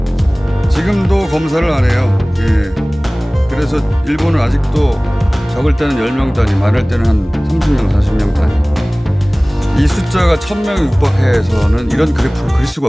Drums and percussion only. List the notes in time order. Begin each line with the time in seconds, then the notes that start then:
0.06 snare, closed hi-hat
0.19 kick, closed hi-hat
0.35 closed hi-hat
0.48 snare
0.63 kick, closed hi-hat
0.76 clap, closed hi-hat
0.93 closed hi-hat
1.05 kick, snare
1.21 closed hi-hat
1.33 closed hi-hat
1.49 closed hi-hat
1.78 kick, closed hi-hat
1.90 clap, closed hi-hat
2.35 closed hi-hat
2.48 kick, closed hi-hat
2.64 closed hi-hat
2.76 snare
2.92 closed hi-hat
3.05 clap, closed hi-hat
3.21 closed hi-hat
3.34 kick
3.50 closed hi-hat
3.62 closed hi-hat
3.78 closed hi-hat
3.91 kick
4.07 closed hi-hat
4.19 clap, closed hi-hat
4.64 snare, closed hi-hat
4.76 kick, closed hi-hat
4.92 closed hi-hat
5.05 snare
5.21 kick, closed hi-hat
5.33 clap, closed hi-hat
5.49 closed hi-hat
5.62 kick
5.78 closed hi-hat
5.90 closed hi-hat
6.07 closed hi-hat
6.35 kick, closed hi-hat
6.48 clap, closed hi-hat
6.92 closed hi-hat
7.05 kick, closed hi-hat
7.33 snare
7.50 closed hi-hat
7.62 clap, closed hi-hat
7.78 closed hi-hat
7.91 kick, snare
8.07 closed hi-hat
8.19 closed hi-hat
8.36 closed hi-hat
8.48 kick
8.64 closed hi-hat
8.77 clap, closed hi-hat
8.93 closed hi-hat
9.21 snare, closed hi-hat
9.33 kick, closed hi-hat, crash, maracas
9.49 closed hi-hat
9.62 snare, maracas
9.77 kick, closed hi-hat, maracas
9.90 clap, closed hi-hat, maracas
10.06 closed hi-hat
10.19 kick, snare, maracas
10.35 closed hi-hat, maracas
10.48 closed hi-hat, maracas
10.64 closed hi-hat, maracas
10.76 maracas
10.92 kick, closed hi-hat, maracas
11.05 clap, closed hi-hat, maracas
11.34 maracas
11.49 closed hi-hat, maracas
11.52 closed hi-hat
11.55 closed hi-hat
11.57 closed hi-hat
11.59 closed hi-hat
11.61 kick, closed hi-hat, maracas
11.78 closed hi-hat
11.90 snare, maracas
12.06 closed hi-hat, maracas
12.19 clap, closed hi-hat, maracas
12.35 closed hi-hat
12.48 kick, maracas
12.64 closed hi-hat, maracas